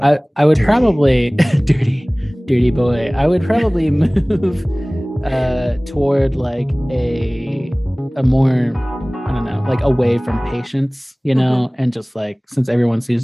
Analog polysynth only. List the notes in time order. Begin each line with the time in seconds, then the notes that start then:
0.53 F#3 A#3 B3 D#4 G#4
1.31 F#3 A#3 B3 D#4 A#4
2.59 F#3 A#3 C#4 E4 G#4
3.36 F#3 A#3 C#4 E4 A#4
4.64 F#3 B3 D#4 E4 G#4
5.41 F#3 B3 D#4 E4 B4
6.69 E3 B3 C#4 D#4 G#4
7.46 E3 B3 C#4 D#4 A#4
8.74 F#3 B3 D#4 G#4
9.51 F#3 B3 D#4 A#5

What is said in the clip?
I, I would Dirty. probably dirty, dirty boy. I would probably move uh toward like a a more I don't know, like away from patients, you know, and just like since everyone seems